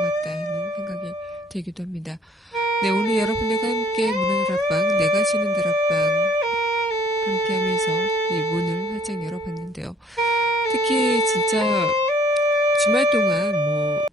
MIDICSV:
0, 0, Header, 1, 2, 480
1, 0, Start_track
1, 0, Tempo, 500000
1, 13515, End_track
2, 0, Start_track
2, 0, Title_t, "Soprano saxophone"
2, 0, Program_c, 0, 64
2, 0, Note_on_c, 0, 74, 93
2, 220, Note_off_c, 0, 74, 0
2, 220, Note_on_c, 0, 75, 93
2, 431, Note_off_c, 0, 75, 0
2, 431, Note_on_c, 0, 74, 93
2, 1457, Note_off_c, 0, 74, 0
2, 2437, Note_on_c, 0, 70, 86
2, 2925, Note_on_c, 0, 69, 78
2, 2939, Note_off_c, 0, 70, 0
2, 3842, Note_off_c, 0, 69, 0
2, 3848, Note_on_c, 0, 72, 84
2, 4307, Note_on_c, 0, 74, 103
2, 4322, Note_off_c, 0, 72, 0
2, 5222, Note_off_c, 0, 74, 0
2, 5228, Note_on_c, 0, 74, 92
2, 6166, Note_on_c, 0, 70, 92
2, 6181, Note_off_c, 0, 74, 0
2, 6626, Note_on_c, 0, 69, 82
2, 6640, Note_off_c, 0, 70, 0
2, 9314, Note_off_c, 0, 69, 0
2, 9767, Note_on_c, 0, 70, 101
2, 10223, Note_on_c, 0, 69, 94
2, 10237, Note_off_c, 0, 70, 0
2, 11145, Note_on_c, 0, 72, 92
2, 11160, Note_off_c, 0, 69, 0
2, 11600, Note_on_c, 0, 74, 109
2, 11615, Note_off_c, 0, 72, 0
2, 12976, Note_off_c, 0, 74, 0
2, 12984, Note_on_c, 0, 74, 88
2, 13515, Note_off_c, 0, 74, 0
2, 13515, End_track
0, 0, End_of_file